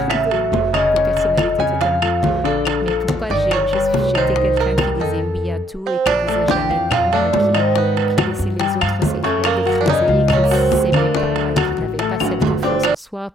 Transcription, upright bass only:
Already playing: A1
0.52 F1
1.58 F2
2.23 A#1
3.30 G1
3.93 C2
4.99 F2
6.06 A#1
6.69 F2
7.33 G#2
8.39 G2
8.82 G2
9.02 F#2
10.08 C#2
10.71 D2
11.78 A1
12.20 A1
12.40 G1

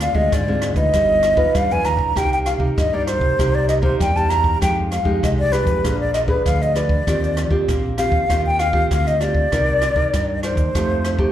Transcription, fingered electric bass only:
Already playing: D2
0.12 D2
0.32 G#2
0.73 D2
0.93 G1
1.55 G2
1.71 F2
1.85 D#2
1.96 C#2
2.16 C2
2.57 C2
2.78 G2
3.19 C2
3.39 C2
4.00 E2
4.62 F2
5.03 F2
5.23 C2
5.64 F2
5.84 A#1
6.46 D2
7.07 D#2
7.48 D#2
7.68 A#1
8.09 D#2
8.30 D#2
8.91 D2
9.52 C2
9.93 C2
10.14 G2
10.55 D#2
10.75 F2

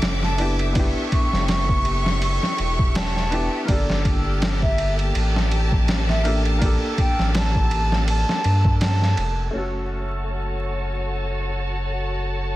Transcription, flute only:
0.24 A5
1.13 C#6
1.49 C#6
2.23 C#6
2.96 A5
3.69 D5
4.62 E5
6.09 E5
7.00 G5
7.36 A5
8.09 A5
8.81 A5

